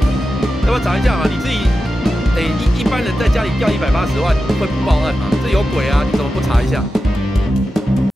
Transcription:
0.01 fingered electric bass C2, distorted electric guitar C3 D#3 G3 C4 G4, lead electric guitar D#5, kick, crash
0.22 fingered electric bass C2, crash
0.42 fingered electric bass C2, distorted electric guitar C3 D#3 G3 C4 G4, snare, crash
0.46 lead electric guitar D5
0.62 fingered electric bass C2, distorted electric guitar C3 D#3 G3 C4 G4, lead electric guitar F5, kick, crash
0.74 snare
0.83 fingered electric bass C2, distorted electric guitar C3 D#3 G3 C4 G4, lead electric guitar G5, crash
1.03 kick, crash
1.24 fingered electric bass A1, distorted electric guitar C3 D#3 G3 C4 G4, snare, crash
1.32 lead electric guitar F5
1.44 fingered electric bass A#1, distorted electric guitar A#2 D3 A#3 D4 F4, lead electric guitar F5, crash
1.63 fingered electric bass A#1, distorted electric guitar A#2 D3 A#3 D4, lead electric guitar G5, kick, crash
1.67 distorted electric guitar F4
1.84 fingered electric bass A#1, lead electric guitar F5, crash
2.05 fingered electric bass A#1, distorted electric guitar A#2 D3 A#3 D4 F4, lead electric guitar F5, snare, crash
2.26 fingered electric bass A#1, distorted electric guitar A#2 D3 A#3 D4 F4, kick, crash
2.46 fingered electric bass A#1, distorted electric guitar A#2 D3 A#3 D4 F4, lead electric guitar D#5, crash
2.66 fingered electric bass A#1, kick, crash
2.85 fingered electric bass A#1, distorted electric guitar A#2 D3 A#3 D4 F4, lead electric guitar C5, snare, crash
3.06 fingered electric bass B1, distorted electric guitar A#2 D3 A#3 D4 F4, crash
3.17 lead electric guitar D5
3.26 fingered electric bass C2, distorted electric guitar C3 D#3 G3 C4 G4, lead electric guitar D#5, kick, crash
3.47 fingered electric bass C2, lead electric guitar C5, crash
3.67 fingered electric bass C2, distorted electric guitar C3 D#3 G3 C4 G4, snare, crash
3.87 fingered electric bass C2, distorted electric guitar C3 D#3 G3 C4 G4, lead electric guitar D#5, kick, crash
4.08 fingered electric bass C2, distorted electric guitar C3 D#3 G3 C4 G4, lead electric guitar C5, crash
4.29 lead electric guitar D#5, kick, crash
4.49 fingered electric bass C2, distorted electric guitar C3 D#3 G3 C4 G4, lead electric guitar C5, snare, crash
4.70 fingered electric bass C2, distorted electric guitar C3 D#3 G3 C4 G4, crash
4.83 lead electric guitar A#4
4.90 fingered electric bass C2, distorted electric guitar C3 D#3 G3 C4 G4, lead electric guitar C5, kick, crash
5.11 fingered electric bass C2, crash
5.31 fingered electric bass C2, distorted electric guitar C3 D#3 G3 C4 G4, snare, crash
5.52 fingered electric bass C2, distorted electric guitar C3 D#3 G3 C4 G4, kick, crash
5.63 snare
5.72 fingered electric bass C2, distorted electric guitar C3 D#3 G3 C4 G4, crash
5.93 fingered electric bass C2, kick, crash
6.13 fingered electric bass C2, distorted electric guitar C3 D#3 G3 C4 G4, snare, crash
6.33 fingered electric bass C2, distorted electric guitar C3 D#3 G3 C4 G4, snare
6.44 floor tom
6.54 fingered electric bass C2, distorted electric guitar C3 G3, kick, crash
6.64 fingered electric bass C2, distorted electric guitar C3 G3
6.75 fingered electric bass C2, distorted electric guitar C3 G3, ride
6.86 muted distorted electric guitar stroke, muted fingered electric bass stroke
6.95 muted distorted electric guitar stroke, muted fingered electric bass stroke, snare, ride
7.05 fingered electric bass G#2, distorted electric guitar G#3 D#4, kick
7.15 fingered electric bass G2, distorted electric guitar G3 D4 G4, ride
7.35 kick, ride
7.46 fingered electric bass C2, distorted electric guitar C3 G3
7.56 ride
7.66 muted fingered electric bass stroke, muted distorted electric guitar stroke
7.76 snare, ride
7.87 fingered electric bass C2, distorted electric guitar C3 G3
7.96 fingered electric bass C2, distorted electric guitar C3 G3, ride
8.07 muted fingered electric bass stroke

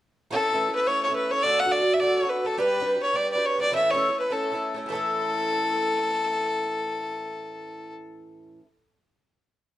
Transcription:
0.31 twelve-string acoustic guitar A2 E3 A3 C#4 E4 A4, fiddle A4
0.53 twelve-string acoustic guitar A2 E3 A3 C#4 E4 A4
0.67 twelve-string acoustic guitar A3 C#4 E4 A4
0.75 fiddle B4
0.87 twelve-string acoustic guitar A3 C#4 E4 A4, fiddle C#5
1.03 fiddle C#5
1.09 twelve-string acoustic guitar A3 C#4 E4 A4
1.16 fiddle B4
1.31 twelve-string acoustic guitar A3 C#4 E4 A4, fiddle C#5
1.43 twelve-string acoustic guitar D3 A3 D4 F#4 A4, fiddle D5
1.59 fiddle F#5
1.65 twelve-string acoustic guitar D3 A3 D4 F#4 A4
1.72 fiddle D5
1.80 twelve-string acoustic guitar D4 F#4 A4
1.93 fiddle E5
1.99 twelve-string acoustic guitar A3 D4 F#4 A4, fiddle D5
2.16 fiddle C#5
2.23 twelve-string acoustic guitar D4 F#4 A4
2.29 fiddle B4
2.45 twelve-string acoustic guitar A3 D4 F#4 A4, fiddle A4
2.57 twelve-string acoustic guitar G3 D4 G4 B4, fiddle B4
2.80 twelve-string acoustic guitar G3 D4 G4 B4
2.95 twelve-string acoustic guitar D4 G4 B4
3.02 fiddle C#5
3.14 twelve-string acoustic guitar G3 D4 G4 B4, fiddle D5
3.32 twelve-string acoustic guitar B4, fiddle D5
3.37 twelve-string acoustic guitar D4 G4
3.46 fiddle C#5
3.58 twelve-string acoustic guitar G3 D4 G4 B4, fiddle D5
3.71 twelve-string acoustic guitar A2 E3 A3 C#4 E4 A4, fiddle E5
3.90 twelve-string acoustic guitar A3 C#4 E4 A4, fiddle C#5
3.94 twelve-string acoustic guitar A2 E3
4.08 twelve-string acoustic guitar A3 C#4 E4 A4
4.20 fiddle B4
4.30 twelve-string acoustic guitar A3 C#4 E4 A4, fiddle A4
4.52 twelve-string acoustic guitar A3 C#4 E4 A4
4.74 twelve-string acoustic guitar A3 C#4 E4 A4
4.86 twelve-string acoustic guitar A2 E3 A3, fiddle A4
4.92 twelve-string acoustic guitar C#4 E4 A4

